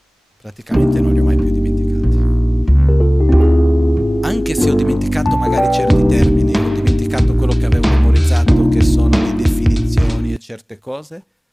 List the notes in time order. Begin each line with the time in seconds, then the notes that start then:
0.71 C2 A#3 D4 D#4
0.76 G4
1.39 G1
2.03 A#1
2.68 C#2
2.89 G4 A#4
3.00 F4 A4
3.20 D#4 G4
3.29 D2 C4 E4 F4
3.34 G4
3.40 G#4
3.97 G#1
4.58 G1 B3 D4 F4
4.63 A4
5.26 B1 A5
5.46 F4 A4
5.57 B4 D5 G5
5.78 G4 B4
5.87 C2 A#3 D4 D#4, kick, closed hi-hat
5.93 G4
6.22 kick, closed hi-hat
6.55 G1, snare, closed hi-hat
6.87 kick, closed hi-hat
7.18 A#1, kick, closed hi-hat
7.51 closed hi-hat
7.72 kick
7.83 C2, snare, closed hi-hat
8.16 D#2, open hi-hat
8.36 closed hi-hat
8.46 C2 A#3 D4 D#4, kick, closed hi-hat
8.51 F4
8.81 kick, closed hi-hat
9.13 G1, snare, closed hi-hat
9.45 kick, closed hi-hat
9.66 kick
9.76 A#1, closed hi-hat
9.98 kick, snare
10.10 closed hi-hat